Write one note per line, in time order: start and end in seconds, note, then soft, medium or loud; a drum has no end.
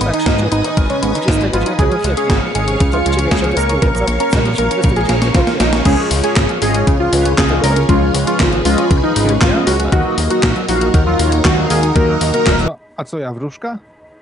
0.00 0.12 G#1 loud
0.00 0.09 B3 medium
0.00 1.77 B4 medium
0.00 1.75 D#5 medium
0.00 1.77 G#5 medium
0.00 1.75 D#6 medium
0.00 closed hi-hat medium
0.13 0.26 D#4 medium
0.13 0.38 D#4 medium
0.13 closed hi-hat soft
0.26 0.48 G#2 medium
0.26 0.35 D#3 medium
0.26 kick loud
0.26 snare loud
0.26 closed hi-hat medium
0.39 0.44 G#3 medium
0.52 0.63 G#1 medium
0.52 0.60 B3 medium
0.52 0.76 D#4 loud
0.52 closed hi-hat medium
0.64 0.76 D#4 medium
0.64 closed hi-hat soft
0.77 0.88 G#1 medium
0.77 0.85 D#3 medium
0.77 kick loud
0.77 closed hi-hat medium
0.90 0.95 G#3 medium
0.90 1.14 C#4 medium
0.90 closed hi-hat soft
1.02 1.13 G#1 loud
1.02 1.11 B3 medium
1.02 closed hi-hat medium
1.15 1.27 D#4 medium
1.15 closed hi-hat medium
1.28 1.50 G#1 loud
1.28 1.36 D#3 medium
1.28 1.44 D#4 medium
1.28 kick loud
1.28 snare loud
1.28 closed hi-hat medium
1.41 1.46 G#3 medium
1.41 closed hi-hat soft
1.53 1.64 G#1 loud
1.53 1.62 B3 medium
1.53 1.69 F4 medium
1.53 closed hi-hat medium
1.66 1.78 D#4 medium
1.66 closed hi-hat medium
1.79 1.90 C#2 loud
1.79 1.87 C#3 medium
1.79 2.03 G#4 loud
1.79 3.80 G#4 medium
1.79 5.82 C#5 medium
1.79 3.80 F5 medium
1.79 5.82 C#6 medium
1.79 kick loud
1.79 closed hi-hat medium
1.92 1.97 F3 medium
1.92 closed hi-hat soft
2.04 2.15 C#2 loud
2.04 2.13 G#3 medium
2.04 closed hi-hat medium
2.17 2.29 C#4 medium
2.17 2.41 G#4 loud
2.17 closed hi-hat medium
2.30 2.41 G#1 medium
2.30 2.38 C#3 medium
2.30 kick loud
2.30 snare loud
2.30 closed hi-hat medium
2.42 2.47 F3 medium
2.55 2.77 G#1 loud
2.55 2.63 G#3 medium
2.55 2.79 G#4 loud
2.55 closed hi-hat medium
2.68 2.80 C#4 medium
2.68 closed hi-hat medium
2.80 3.02 C#2 medium
2.80 2.89 C#3 medium
2.80 kick loud
2.80 closed hi-hat medium
2.93 2.98 F3 medium
2.93 3.17 F4 loud
2.93 closed hi-hat soft
3.06 3.28 C#2 loud
3.06 3.14 G#3 medium
3.06 closed hi-hat medium
3.19 3.31 C#4 medium
3.19 closed hi-hat medium
3.31 3.53 C#2 medium
3.31 3.40 C#3 medium
3.31 3.47 G#4 medium
3.31 kick loud
3.31 snare loud
3.31 closed hi-hat medium
3.44 3.49 F3 medium
3.44 closed hi-hat soft
3.57 3.79 C#2 loud
3.57 3.65 G#3 medium
3.57 3.73 A#4 loud
3.57 closed hi-hat medium
3.69 3.82 C#4 medium
3.69 closed hi-hat medium
3.82 4.04 A#1 loud
3.82 3.91 C#3 medium
3.82 4.06 A#4 loud
3.82 5.84 A#4 medium
3.82 5.84 F5 medium
3.82 kick loud
3.82 closed hi-hat medium
3.95 4.00 F3 medium
3.95 closed hi-hat soft
4.08 4.19 A#1 medium
4.08 4.16 A#3 medium
4.08 closed hi-hat medium
4.20 4.32 C#4 medium
4.20 4.44 A#4 loud
4.20 closed hi-hat medium
4.33 4.55 A#2 medium
4.33 4.41 C#3 medium
4.33 kick loud
4.33 snare loud
4.33 closed hi-hat medium
4.46 4.51 F3 medium
4.46 closed hi-hat soft
4.58 4.69 A#1 medium
4.58 4.67 A#3 medium
4.58 4.82 A#4 loud
4.58 closed hi-hat medium
4.71 4.83 C#4 medium
4.71 closed hi-hat medium
4.84 5.06 A#1 loud
4.84 4.92 C#3 medium
4.84 kick loud
4.84 closed hi-hat medium
4.96 5.02 F3 medium
4.96 5.20 G#4 loud
4.96 closed hi-hat soft
5.09 5.31 A#1 medium
5.09 5.18 A#3 medium
5.09 snare medium
5.09 closed hi-hat medium
5.22 5.34 C#4 medium
5.22 snare medium
5.22 closed hi-hat medium
5.35 5.46 A#1 medium
5.35 5.43 C#3 medium
5.35 5.51 F4 medium
5.35 kick loud
5.35 snare medium
5.35 closed hi-hat medium
5.47 5.52 F3 medium
5.47 snare medium
5.47 closed hi-hat soft
5.60 5.82 A#1 loud
5.60 5.68 A#3 medium
5.60 5.76 D#4 loud
5.60 snare medium
5.60 closed hi-hat medium
5.73 5.85 C#4 medium
5.73 snare medium
5.73 closed hi-hat medium
5.85 5.96 C#2 loud
5.85 5.94 C#3 loud
5.85 6.21 G#3 medium
5.85 6.21 C#4 medium
5.85 9.89 F4 medium
5.85 6.21 F4 medium
5.85 6.09 G#4 loud
5.85 9.88 G#4 medium
5.85 7.87 C#5 medium
5.85 6.21 C#5 loud
5.85 kick loud
5.85 closed hi-hat medium
5.85 crash loud
5.98 6.07 F3 medium
6.11 6.22 C#2 loud
6.11 6.23 G#3 medium
6.11 open hi-hat loud
6.23 6.43 G#3 medium
6.23 6.36 C#4 medium
6.23 6.43 C#4 medium
6.23 6.43 F4 medium
6.23 6.48 G#4 medium
6.23 6.43 C#5 medium
6.23 closed hi-hat medium
6.36 6.47 G#1 medium
6.36 6.45 C#3 loud
6.36 kick loud
6.36 snare loud
6.36 clap loud
6.36 closed hi-hat medium
6.49 6.57 F3 medium
6.49 closed hi-hat soft
6.62 6.84 G#1 loud
6.62 6.74 G#3 medium
6.62 6.82 G#3 loud
6.62 6.82 C#4 medium
6.62 6.82 F4 medium
6.62 6.86 G#4 loud
6.62 6.82 D#5 loud
6.62 open hi-hat loud
6.74 6.87 C#4 medium
6.74 closed hi-hat medium
6.87 7.09 C#2 medium
6.87 6.96 C#3 loud
6.87 kick loud
6.87 closed hi-hat medium
7.00 7.08 F3 medium
7.00 7.24 F4 loud
7.12 7.34 C#2 loud
7.12 7.25 G#3 medium
7.12 7.32 G#3 medium
7.12 7.32 C#4 medium
7.12 7.32 F4 medium
7.12 7.32 B4 loud
7.12 open hi-hat loud
7.25 7.37 C#4 medium
7.25 closed hi-hat medium
7.38 7.60 C#2 medium
7.38 7.46 C#3 loud
7.38 7.54 G#4 medium
7.38 kick loud
7.38 snare loud
7.38 clap loud
7.38 closed hi-hat medium
7.51 7.59 F3 medium
7.51 7.70 G#3 loud
7.51 7.70 C#4 medium
7.51 7.70 F4 loud
7.51 7.71 D#5 loud
7.63 7.85 C#2 loud
7.63 7.76 G#3 medium
7.63 7.79 A#4 medium
7.63 open hi-hat loud
7.76 7.88 C#4 medium
7.76 closed hi-hat medium
7.89 8.11 C#2 loud
7.89 7.97 C#3 loud
7.89 8.24 G#3 medium
7.89 8.24 C#4 medium
7.89 8.13 F4 loud
7.89 8.24 F4 medium
7.89 9.90 B4 medium
7.89 8.24 C#5 loud
7.89 kick loud
7.89 closed hi-hat medium
8.02 8.10 F3 medium
8.14 8.25 C#2 loud
8.14 8.26 G#3 medium
8.14 open hi-hat loud
8.27 8.47 G#3 medium
8.27 8.39 C#4 medium
8.27 8.47 C#4 medium
8.27 8.51 F4 medium
8.27 8.47 F4 medium
8.27 8.47 C#5 medium
8.27 closed hi-hat medium
8.40 8.62 G#1 medium
8.40 8.48 C#3 loud
8.40 kick loud
8.40 snare loud
8.40 clap loud
8.40 closed hi-hat medium
8.52 8.61 F3 medium
8.52 closed hi-hat soft
8.65 8.76 C#2 medium
8.65 8.77 G#3 medium
8.65 8.85 G#3 loud
8.65 8.85 C#4 medium
8.65 8.89 F4 loud
8.65 8.85 F4 medium
8.65 8.85 D#5 loud
8.65 open hi-hat loud
8.78 8.90 C#4 medium
8.78 closed hi-hat medium
8.91 9.02 C#2 medium
8.91 8.99 C#3 loud
8.91 kick loud
8.91 closed hi-hat medium
9.03 9.12 F3 medium
9.03 9.27 D#4 loud
9.16 9.38 G#1 medium
9.16 9.28 G#3 medium
9.16 9.36 G#3 medium
9.16 9.36 C#4 medium
9.16 9.36 F4 medium
9.16 9.36 B4 medium
9.16 open hi-hat loud
9.28 9.41 C#4 medium
9.28 closed hi-hat medium
9.41 9.52 G#1 loud
9.41 9.50 C#3 loud
9.41 9.57 F4 medium
9.41 kick loud
9.41 snare loud
9.41 clap loud
9.41 closed hi-hat medium
9.54 9.63 F3 medium
9.54 9.74 G#3 loud
9.54 9.74 C#4 medium
9.54 9.74 F4 medium
9.54 9.74 D#5 loud
9.67 9.89 C#2 loud
9.67 9.79 G#3 medium
9.67 9.83 F#4 loud
9.67 open hi-hat loud
9.79 9.92 C#4 medium
9.79 closed hi-hat medium
9.92 10.03 D#2 loud
9.92 10.01 D#3 loud
9.92 10.27 A#3 medium
9.92 12.68 D#4 medium
9.92 10.28 D#4 medium
9.92 12.68 F#4 medium
9.92 10.28 F#4 medium
9.92 10.16 F#4 loud
9.92 12.68 A#4 medium
9.92 10.27 D#5 loud
9.92 kick loud
9.92 closed hi-hat medium
10.05 10.13 F#3 medium
10.18 10.29 D#2 loud
10.18 10.30 A#3 medium
10.18 open hi-hat loud
10.30 10.50 A#3 medium
10.30 10.43 D#4 medium
10.30 10.50 D#4 medium
10.30 10.50 F#4 medium
10.30 10.54 F#4 medium
10.30 10.50 D#5 medium
10.30 closed hi-hat medium
10.43 10.54 A#1 medium
10.43 10.52 D#3 loud
10.43 kick loud
10.43 snare loud
10.43 clap loud
10.43 closed hi-hat medium
10.56 10.64 F#3 medium
10.56 closed hi-hat soft
10.68 10.90 A#1 loud
10.68 10.81 A#3 medium
10.68 10.88 A#3 loud
10.68 10.88 D#4 loud
10.68 10.92 F#4 loud
10.68 10.88 F#4 medium
10.68 10.88 F5 loud
10.68 open hi-hat loud
10.81 10.93 D#4 medium
10.81 closed hi-hat medium
10.94 11.16 D#2 medium
10.94 11.03 D#3 loud
10.94 kick loud
10.94 closed hi-hat medium
11.07 11.15 F#3 medium
11.07 11.31 F4 loud
11.19 11.41 D#2 loud
11.19 11.39 A#3 medium
11.19 11.32 A#3 medium
11.19 11.39 D#4 medium
11.19 11.39 F#4 medium
11.19 11.39 C#5 loud
11.19 open hi-hat loud
11.32 11.44 D#4 medium
11.32 closed hi-hat medium
11.45 11.67 D#2 medium
11.45 11.53 D#3 loud
11.45 11.61 F#4 medium
11.45 kick loud
11.45 snare loud
11.45 clap loud
11.45 closed hi-hat medium
11.58 11.66 F#3 medium
11.58 11.77 A#3 loud
11.58 11.77 D#4 loud
11.58 11.77 F#4 medium
11.58 11.77 F5 loud
11.70 11.92 D#2 loud
11.70 11.82 A#3 medium
11.70 11.86 G#4 medium
11.70 open hi-hat loud
11.83 11.95 D#4 medium
11.83 closed hi-hat soft
11.96 12.18 D#2 loud
11.96 12.04 D#3 loud
11.96 12.31 A#3 medium
11.96 12.31 D#4 medium
11.96 12.31 F#4 medium
11.96 12.20 A#4 loud
11.96 12.31 D#5 loud
11.96 kick loud
11.96 closed hi-hat medium
12.09 12.17 F#3 medium
12.21 12.32 D#2 loud
12.21 12.33 A#3 medium
12.21 open hi-hat loud
12.34 12.53 A#3 medium
12.34 12.54 D#4 medium
12.34 12.46 D#4 medium
12.34 12.54 F#4 medium
12.34 12.58 A#4 medium
12.34 12.54 D#5 medium
12.34 closed hi-hat soft
12.47 12.68 D#1 medium
12.47 12.55 D#3 loud
12.47 kick loud
12.47 snare loud
12.47 clap loud
12.47 closed hi-hat medium
12.59 12.68 F#3 medium
12.59 closed hi-hat soft